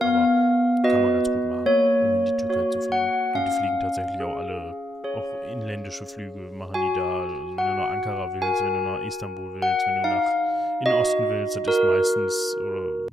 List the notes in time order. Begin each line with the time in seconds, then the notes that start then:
0.01 B3 F5
0.84 F#4 B4 D#5
1.66 A#3 C#5
2.49 F#4 C#5
2.92 F#5
3.35 C#4 F5
4.20 G#4
5.04 G#4 C#5
6.74 F#4 G#5
7.58 F#4 F#5
8.42 F#4 A#4 G#5
9.62 F#5
10.04 D#4 F5
10.86 F#4 D#5
11.67 F#4 A#4